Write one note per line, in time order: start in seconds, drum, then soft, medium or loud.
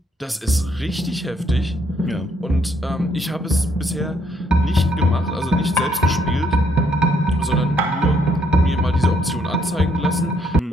0.48 taiko medium
0.48 taiko high soft
0.88 taiko high soft
0.98 taiko high soft
1.40 taiko high soft
1.49 taiko medium
1.49 taiko high medium
1.75 taiko high soft
1.89 taiko high soft
1.99 taiko high medium
2.40 taiko high soft
2.49 taiko medium
2.49 taiko high soft
2.89 taiko high soft
3.00 taiko high medium
3.40 taiko high soft
3.51 taiko medium
3.51 taiko high medium
3.76 taiko high soft
3.91 taiko high soft
4.00 taiko high medium
4.40 taiko high soft
4.51 taiko loud
4.51 taiko high medium
4.51 high woodblock soft
4.66 taiko high soft
4.76 taiko low-mid medium
4.76 taiko high soft
4.76 high woodblock soft
4.91 taiko high soft
4.91 high woodblock soft
5.02 taiko low-mid medium
5.02 taiko high medium
5.02 high woodblock medium
5.17 taiko high soft
5.27 taiko high soft
5.27 high woodblock soft
5.42 taiko high soft
5.42 high woodblock soft
5.52 taiko low-mid medium
5.52 taiko high medium
5.52 high woodblock soft
5.68 taiko high soft
5.77 taiko rim medium
5.77 taiko high soft
5.77 high woodblock soft
5.92 taiko high soft
5.92 high woodblock soft
6.03 taiko low-mid medium
6.03 taiko high medium
6.03 high woodblock medium
6.18 taiko high soft
6.27 taiko low-mid medium
6.27 high woodblock soft
6.43 taiko high soft
6.43 high woodblock soft
6.53 taiko medium
6.53 taiko high medium
6.53 high woodblock medium
6.69 taiko high soft
6.77 taiko mid medium
6.77 taiko high soft
6.77 high woodblock soft
6.92 taiko high soft
6.92 high woodblock soft
7.02 taiko mid medium
7.02 taiko high medium
7.02 high woodblock medium
7.18 taiko high soft
7.27 taiko medium
7.27 taiko high soft
7.27 high woodblock soft
7.42 taiko high soft
7.42 high woodblock soft
7.52 taiko mid medium
7.52 taiko high medium
7.52 high woodblock soft
7.69 taiko high soft
7.77 taiko rim medium
7.77 taiko high soft
7.77 high woodblock soft
7.92 taiko high soft
7.92 high woodblock soft
8.02 taiko medium
8.02 taiko mid medium
8.02 taiko high medium
8.02 high woodblock soft
8.19 taiko high soft
8.27 taiko mid medium
8.27 taiko high soft
8.27 high woodblock soft
8.42 taiko high soft
8.42 high woodblock soft
8.53 taiko loud
8.53 taiko low-mid medium
8.53 taiko high medium
8.53 high woodblock medium
8.69 taiko high soft
8.78 taiko low-mid medium
8.78 taiko high soft
8.78 high woodblock soft
8.94 taiko low-mid medium
8.94 taiko high soft
8.94 high woodblock soft
9.03 taiko low-mid medium
9.03 taiko high medium
9.03 high woodblock medium
9.19 taiko high soft
9.29 taiko high soft
9.29 high woodblock soft
9.44 taiko high soft
9.44 high woodblock soft
9.54 taiko high medium
9.54 high woodblock soft
9.69 taiko high soft
9.79 taiko low-mid medium
9.79 taiko high soft
9.79 high woodblock soft
9.94 taiko high soft
9.94 high woodblock soft
10.04 taiko high medium
10.04 high woodblock soft
10.19 taiko high soft
10.29 taiko high medium
10.29 high woodblock soft
10.45 taiko high soft
10.45 high woodblock soft
10.54 taiko medium
10.54 taiko low-mid medium
10.54 taiko mid medium
10.54 taiko high medium
10.54 high woodblock soft